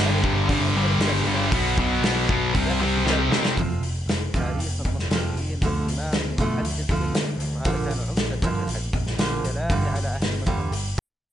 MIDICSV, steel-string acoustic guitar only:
0, 0, Header, 1, 2, 480
1, 0, Start_track
1, 0, Tempo, 511509
1, 1423, Time_signature, 4, 2, 24, 8
1, 10314, End_track
2, 0, Start_track
2, 0, Title_t, "Steel-string acoustic guitar"
2, 0, Program_c, 0, 25
2, 3362, Note_on_c, 0, 41, 70
2, 3364, Note_on_c, 0, 48, 86
2, 3367, Note_on_c, 0, 53, 81
2, 3578, Note_off_c, 0, 41, 0
2, 3580, Note_off_c, 0, 48, 0
2, 3581, Note_off_c, 0, 53, 0
2, 3597, Note_on_c, 0, 41, 66
2, 3601, Note_on_c, 0, 48, 71
2, 3807, Note_off_c, 0, 41, 0
2, 3809, Note_off_c, 0, 48, 0
2, 3845, Note_on_c, 0, 41, 72
2, 3848, Note_on_c, 0, 48, 75
2, 4051, Note_off_c, 0, 41, 0
2, 4052, Note_off_c, 0, 48, 0
2, 4081, Note_on_c, 0, 41, 81
2, 4089, Note_on_c, 0, 48, 81
2, 4093, Note_on_c, 0, 53, 94
2, 4296, Note_off_c, 0, 41, 0
2, 4303, Note_off_c, 0, 48, 0
2, 4305, Note_off_c, 0, 53, 0
2, 4307, Note_on_c, 0, 41, 70
2, 4316, Note_on_c, 0, 48, 67
2, 4523, Note_off_c, 0, 41, 0
2, 4527, Note_off_c, 0, 48, 0
2, 4559, Note_on_c, 0, 41, 58
2, 4565, Note_on_c, 0, 48, 62
2, 4769, Note_off_c, 0, 41, 0
2, 4772, Note_off_c, 0, 48, 0
2, 4794, Note_on_c, 0, 41, 74
2, 4803, Note_on_c, 0, 48, 78
2, 4811, Note_on_c, 0, 53, 81
2, 5016, Note_off_c, 0, 41, 0
2, 5020, Note_off_c, 0, 48, 0
2, 5025, Note_off_c, 0, 53, 0
2, 5042, Note_on_c, 0, 41, 59
2, 5045, Note_on_c, 0, 48, 68
2, 5251, Note_off_c, 0, 41, 0
2, 5252, Note_off_c, 0, 48, 0
2, 5284, Note_on_c, 0, 50, 73
2, 5286, Note_on_c, 0, 53, 79
2, 5294, Note_on_c, 0, 57, 91
2, 5501, Note_off_c, 0, 50, 0
2, 5503, Note_off_c, 0, 53, 0
2, 5507, Note_off_c, 0, 57, 0
2, 5535, Note_on_c, 0, 53, 73
2, 5738, Note_off_c, 0, 53, 0
2, 5762, Note_on_c, 0, 50, 68
2, 5764, Note_on_c, 0, 53, 77
2, 5971, Note_off_c, 0, 50, 0
2, 5972, Note_off_c, 0, 53, 0
2, 5998, Note_on_c, 0, 50, 82
2, 6008, Note_on_c, 0, 53, 90
2, 6013, Note_on_c, 0, 57, 93
2, 6219, Note_off_c, 0, 50, 0
2, 6224, Note_off_c, 0, 53, 0
2, 6226, Note_off_c, 0, 57, 0
2, 6236, Note_on_c, 0, 53, 70
2, 6238, Note_on_c, 0, 50, 68
2, 6449, Note_off_c, 0, 50, 0
2, 6449, Note_off_c, 0, 53, 0
2, 6478, Note_on_c, 0, 50, 69
2, 6482, Note_on_c, 0, 53, 86
2, 6484, Note_on_c, 0, 57, 82
2, 6699, Note_off_c, 0, 50, 0
2, 6701, Note_off_c, 0, 53, 0
2, 6702, Note_off_c, 0, 57, 0
2, 6716, Note_on_c, 0, 50, 66
2, 6716, Note_on_c, 0, 53, 78
2, 6928, Note_off_c, 0, 50, 0
2, 6929, Note_off_c, 0, 53, 0
2, 6957, Note_on_c, 0, 50, 65
2, 6960, Note_on_c, 0, 53, 76
2, 7169, Note_off_c, 0, 50, 0
2, 7171, Note_off_c, 0, 53, 0
2, 7182, Note_on_c, 0, 46, 80
2, 7189, Note_on_c, 0, 50, 83
2, 7192, Note_on_c, 0, 53, 80
2, 7411, Note_off_c, 0, 46, 0
2, 7415, Note_off_c, 0, 50, 0
2, 7416, Note_off_c, 0, 53, 0
2, 7429, Note_on_c, 0, 46, 60
2, 7429, Note_on_c, 0, 50, 68
2, 7645, Note_off_c, 0, 46, 0
2, 7645, Note_off_c, 0, 50, 0
2, 7668, Note_on_c, 0, 46, 70
2, 7669, Note_on_c, 0, 50, 75
2, 7884, Note_off_c, 0, 46, 0
2, 7885, Note_off_c, 0, 50, 0
2, 7909, Note_on_c, 0, 46, 80
2, 7917, Note_on_c, 0, 50, 94
2, 7920, Note_on_c, 0, 53, 95
2, 8125, Note_off_c, 0, 46, 0
2, 8131, Note_off_c, 0, 50, 0
2, 8136, Note_on_c, 0, 46, 67
2, 8140, Note_off_c, 0, 53, 0
2, 8142, Note_on_c, 0, 50, 84
2, 8358, Note_off_c, 0, 46, 0
2, 8361, Note_off_c, 0, 50, 0
2, 8383, Note_on_c, 0, 46, 63
2, 8383, Note_on_c, 0, 50, 74
2, 8601, Note_off_c, 0, 46, 0
2, 8601, Note_off_c, 0, 50, 0
2, 8618, Note_on_c, 0, 46, 83
2, 8624, Note_on_c, 0, 50, 90
2, 8629, Note_on_c, 0, 53, 87
2, 8848, Note_off_c, 0, 46, 0
2, 8851, Note_off_c, 0, 50, 0
2, 8854, Note_off_c, 0, 53, 0
2, 8864, Note_on_c, 0, 46, 65
2, 8869, Note_on_c, 0, 50, 72
2, 9081, Note_off_c, 0, 46, 0
2, 9084, Note_off_c, 0, 50, 0
2, 9101, Note_on_c, 0, 43, 85
2, 9112, Note_on_c, 0, 50, 80
2, 9116, Note_on_c, 0, 55, 90
2, 9327, Note_off_c, 0, 43, 0
2, 9335, Note_off_c, 0, 50, 0
2, 9337, Note_off_c, 0, 55, 0
2, 9339, Note_on_c, 0, 43, 65
2, 9345, Note_on_c, 0, 50, 70
2, 9558, Note_off_c, 0, 43, 0
2, 9561, Note_off_c, 0, 50, 0
2, 9588, Note_on_c, 0, 43, 70
2, 9592, Note_on_c, 0, 50, 77
2, 9802, Note_off_c, 0, 43, 0
2, 9804, Note_off_c, 0, 50, 0
2, 9817, Note_on_c, 0, 43, 79
2, 9819, Note_on_c, 0, 50, 93
2, 9828, Note_on_c, 0, 55, 83
2, 10046, Note_off_c, 0, 43, 0
2, 10047, Note_off_c, 0, 50, 0
2, 10051, Note_off_c, 0, 55, 0
2, 10062, Note_on_c, 0, 43, 66
2, 10063, Note_on_c, 0, 50, 75
2, 10279, Note_off_c, 0, 43, 0
2, 10279, Note_off_c, 0, 50, 0
2, 10314, End_track
0, 0, End_of_file